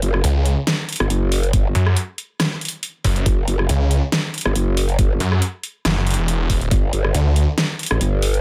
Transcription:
0.02 wobble bass F#1, closed hi-hat
0.14 cross-stick
0.24 detuned saw bass C#2, closed hi-hat
0.46 closed hi-hat
0.67 snare, closed hi-hat
0.89 closed hi-hat
0.93 closed hi-hat
0.96 closed hi-hat
1.00 wobble bass G1, cross-stick
1.10 wobble bass F#1, closed hi-hat
1.32 open hi-hat
1.43 closed hi-hat
1.53 wobble bass G1, kick, closed hi-hat
1.75 detuned saw bass F#2, closed hi-hat
1.87 cross-stick
1.97 closed hi-hat
2.18 closed hi-hat
2.40 cross-stick, snare, closed hi-hat
2.61 closed hi-hat
2.65 closed hi-hat
2.68 closed hi-hat
2.83 closed hi-hat
3.04 detuned saw bass F#1, kick, open hi-hat
3.16 closed hi-hat
3.26 wobble bass F#1, kick, closed hi-hat
3.48 wobble bass F#1, closed hi-hat
3.59 cross-stick
3.69 detuned saw bass C#2, closed hi-hat
3.91 closed hi-hat
4.12 snare, closed hi-hat
4.34 closed hi-hat
4.38 closed hi-hat
4.41 closed hi-hat
4.46 wobble bass G1, cross-stick
4.56 wobble bass F#1, closed hi-hat
4.77 open hi-hat
4.89 closed hi-hat
4.99 wobble bass G1, kick, closed hi-hat
5.20 detuned saw bass F#2, closed hi-hat
5.32 cross-stick
5.42 closed hi-hat
5.63 closed hi-hat
5.85 detuned saw bass F#1, cross-stick, snare, closed hi-hat
6.07 closed hi-hat
6.10 closed hi-hat
6.14 closed hi-hat
6.18 detuned saw bass E1
6.28 closed hi-hat
6.50 kick, open hi-hat
6.61 closed hi-hat
6.71 wobble bass G1, kick, closed hi-hat
6.93 wobble bass G1, closed hi-hat
7.04 cross-stick
7.14 detuned saw bass D2, closed hi-hat
7.36 closed hi-hat
7.58 snare, closed hi-hat
7.79 closed hi-hat
7.83 closed hi-hat
7.86 closed hi-hat
7.91 wobble bass A1, cross-stick
8.01 wobble bass G1, closed hi-hat
8.22 open hi-hat
8.34 closed hi-hat

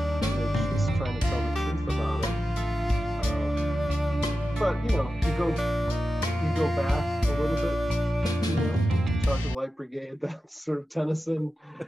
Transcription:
Already playing: fingered electric bass D#2, clean electric guitar D#3 G3 C4 D4, tenor saxophone D4
0.21 fingered electric bass G1, clean electric guitar G3, tenor saxophone D4, snare
0.54 clean electric guitar C4, high tom
0.71 mid tom
0.88 clean electric guitar C4, mid tom
1.05 clean electric guitar D4
1.21 fingered electric bass D2, clean electric guitar D3, tenor saxophone F4, kick, splash
1.55 clean electric guitar F3, tenor saxophone G4, closed hi-hat
1.89 fingered electric bass D2, clean electric guitar D4, tenor saxophone G4, closed hi-hat
2.22 fingered electric bass A1, clean electric guitar F3, tenor saxophone F4, cross-stick, closed hi-hat
2.56 clean electric guitar A3, closed hi-hat
2.89 clean electric guitar D4, kick, closed hi-hat
3.22 fingered electric bass D2, clean electric guitar D3, tenor saxophone D4, kick, closed hi-hat
3.57 clean electric guitar F3, closed hi-hat
3.89 fingered electric bass D2, clean electric guitar D4, closed hi-hat
4.21 fingered electric bass A1, clean electric guitar F3, cross-stick, closed hi-hat
4.56 clean electric guitar A3, closed hi-hat
4.89 clean electric guitar D4, kick, closed hi-hat
5.22 fingered electric bass A#1, clean electric guitar A#2, tenor saxophone A#3, kick, closed hi-hat
5.56 clean electric guitar F3, tenor saxophone D4, closed hi-hat
5.88 fingered electric bass A#1, tenor saxophone D#4, closed hi-hat
6.21 fingered electric bass F2, clean electric guitar F3, tenor saxophone F4, cross-stick, closed hi-hat
6.55 clean electric guitar A#3, closed hi-hat
6.89 clean electric guitar D4, kick, closed hi-hat
7.22 fingered electric bass A#1, clean electric guitar A#2, tenor saxophone D4, kick, closed hi-hat
7.57 clean electric guitar F3, closed hi-hat
7.90 fingered electric bass A#1, clean electric guitar D4, closed hi-hat
8.23 fingered electric bass F2, clean electric guitar F3, snare
8.42 snare
8.57 clean electric guitar A#3, high tom
8.74 mid tom
8.90 clean electric guitar C4, mid tom
9.07 clean electric guitar D4, floor tom
9.23 fingered electric bass A#1, kick, crash

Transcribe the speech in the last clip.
which is trying to tell the truth about it. Um, but you know, you go you go back a little bit, you know, Charge of the Light Brigade, that sort of Tennyson,